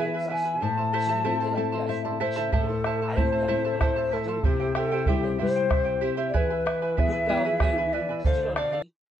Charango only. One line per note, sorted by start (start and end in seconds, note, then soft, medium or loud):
0.00 0.14 E4 medium
0.00 0.14 G#4 medium
0.00 0.13 B4 medium
0.00 0.14 E5 medium
0.00 0.13 G#5 medium
0.14 0.29 E4 soft
0.14 0.29 B4 soft
0.14 0.30 G#5 soft
0.29 0.44 E4 soft
0.29 0.44 B4 soft
0.29 0.46 E5 soft
0.29 0.43 G#5 medium
0.44 0.60 E4 soft
0.44 0.62 B4 soft
0.44 0.61 G#5 soft
0.61 0.77 E4 soft
0.61 0.77 C5 medium
0.61 0.77 E5 soft
0.61 0.76 A5 medium
0.77 0.92 E4 soft
0.77 0.93 C5 soft
0.77 0.93 A5 soft
0.93 1.08 E4 medium
0.93 1.08 A4 medium
0.93 1.08 C5 medium
0.93 1.09 E5 medium
0.93 1.07 A5 medium
1.09 1.23 E4 soft
1.09 1.23 A4 soft
1.09 1.24 C5 medium
1.09 1.23 E5 medium
1.09 1.24 A5 medium
1.24 1.41 E4 medium
1.24 1.41 A4 medium
1.24 1.41 C5 medium
1.24 1.41 E5 medium
1.24 1.39 A5 medium
1.40 1.55 E4 soft
1.40 1.55 C5 soft
1.40 1.56 A5 medium
1.55 1.72 E4 soft
1.55 1.72 C5 medium
1.55 1.72 E5 soft
1.55 1.71 A5 medium
1.72 1.87 E4 soft
1.72 1.87 C5 soft
1.72 1.88 A5 soft
1.88 2.05 E4 soft
1.88 2.04 C5 medium
1.88 2.04 E5 soft
1.88 2.03 A5 medium
2.05 2.19 E4 soft
2.05 2.20 C5 soft
2.05 2.20 A5 soft
2.20 2.35 E4 medium
2.20 2.36 A4 medium
2.20 2.35 C5 medium
2.20 2.36 E5 medium
2.20 2.35 A5 medium
2.36 2.52 E4 medium
2.36 2.51 A4 medium
2.36 2.52 C5 medium
2.36 2.51 E5 medium
2.36 2.52 A5 medium
2.52 2.69 E4 medium
2.52 2.69 A4 medium
2.52 2.68 C5 medium
2.52 2.69 E5 medium
2.52 2.67 A5 medium
2.69 2.84 E4 soft
2.69 2.84 C5 soft
2.69 2.85 A5 soft
2.85 3.01 E4 medium
2.85 3.01 C5 medium
2.85 3.01 E5 medium
2.85 3.01 A5 medium
3.02 3.15 E4 soft
3.02 3.15 C5 soft
3.02 3.16 A5 soft
3.16 3.32 E4 medium
3.16 3.31 C5 medium
3.16 3.32 E5 medium
3.16 3.31 A5 medium
3.32 3.47 E4 soft
3.32 3.47 C5 soft
3.32 3.48 A5 soft
3.48 3.64 E4 medium
3.48 3.64 A4 medium
3.48 3.64 C5 medium
3.48 3.64 E5 medium
3.48 3.63 A5 medium
3.64 3.80 E4 soft
3.64 3.79 A4 soft
3.64 3.80 C5 medium
3.64 3.80 E5 soft
3.64 3.80 A5 medium
3.80 3.96 E4 medium
3.80 3.96 A4 medium
3.80 3.96 C5 medium
3.80 3.96 E5 medium
3.80 3.95 A5 medium
3.96 4.11 E4 soft
3.96 4.11 C5 soft
3.96 4.12 A5 medium
4.11 4.28 E4 medium
4.11 4.27 C5 medium
4.11 4.28 E5 soft
4.11 4.27 A5 soft
4.28 4.44 E4 soft
4.28 4.44 C5 soft
4.28 4.44 A5 soft
4.44 4.60 E4 soft
4.44 4.59 C5 medium
4.44 4.60 E5 soft
4.44 4.58 G5 medium
4.60 4.75 E4 soft
4.60 4.75 C5 soft
4.60 4.75 G5 soft
4.75 4.91 E4 medium
4.75 4.91 G4 medium
4.75 4.91 C5 medium
4.75 4.91 E5 medium
4.75 4.90 G5 medium
4.91 5.06 E4 medium
4.91 5.06 G4 soft
4.91 5.06 C5 medium
4.91 5.06 E5 medium
4.91 5.07 G5 medium
5.07 5.23 E4 medium
5.07 5.23 G4 medium
5.07 5.22 C5 medium
5.07 5.23 E5 medium
5.07 5.22 G5 medium
5.23 5.38 E4 soft
5.23 5.38 C5 soft
5.23 5.38 G5 medium
5.38 5.55 E4 medium
5.38 5.54 C5 soft
5.38 5.55 E5 soft
5.38 5.54 G5 medium
5.55 5.69 E4 soft
5.55 5.69 C5 soft
5.55 5.70 G5 soft
5.69 5.85 E4 soft
5.69 5.85 C5 medium
5.69 5.86 E5 soft
5.69 5.83 G5 soft
5.85 6.00 E4 soft
5.85 6.01 C5 soft
5.85 6.01 G5 soft
6.01 6.16 E4 medium
6.01 6.17 G4 medium
6.01 6.16 C5 medium
6.01 6.17 E5 medium
6.01 6.16 G5 medium
6.17 6.33 E4 medium
6.17 6.33 G4 medium
6.17 6.33 C5 medium
6.17 6.33 E5 medium
6.17 6.34 G5 medium
6.34 6.50 E4 medium
6.34 6.50 G#4 medium
6.34 6.50 B4 medium
6.34 6.50 E5 medium
6.34 6.49 G#5 medium
6.50 6.65 E4 soft
6.50 6.65 B4 soft
6.50 6.65 G#5 soft
6.65 6.82 E4 medium
6.65 6.81 B4 medium
6.65 6.82 E5 medium
6.65 6.81 G#5 medium
6.82 6.96 E4 soft
6.82 6.97 B4 soft
6.82 6.97 G#5 medium
6.97 7.13 E4 medium
6.97 7.12 B4 medium
6.97 7.13 E5 medium
6.97 7.11 G#5 medium
7.13 7.28 E4 soft
7.13 7.28 B4 soft
7.13 7.28 G#5 soft
7.29 7.44 E4 medium
7.29 7.45 G#4 medium
7.29 7.44 B4 medium
7.29 7.45 E5 medium
7.29 7.43 G#5 medium
7.45 7.60 E4 medium
7.45 7.60 G#4 soft
7.45 7.60 B4 medium
7.45 7.60 E5 soft
7.45 7.60 G#5 medium
7.61 7.77 E4 medium
7.61 7.77 G#4 medium
7.61 7.77 B4 medium
7.61 7.77 E5 medium
7.61 7.77 G#5 medium
7.78 7.92 E4 soft
7.78 7.93 B4 soft
7.78 7.93 G#5 soft
7.93 8.09 E4 soft
7.93 8.09 B4 medium
7.93 8.09 E5 medium
7.93 8.08 G#5 medium
8.09 8.25 E4 soft
8.09 8.25 B4 soft
8.09 8.25 G#5 soft
8.25 8.41 A4 soft
8.25 8.41 D5 medium
8.25 8.39 F5 medium
8.40 8.56 D5 soft
8.40 8.56 F5 soft
8.57 8.73 A4 medium
8.57 8.72 D5 medium
8.57 8.71 F5 medium
8.72 8.82 A4 soft
8.72 8.82 D5 soft
8.72 8.82 F5 medium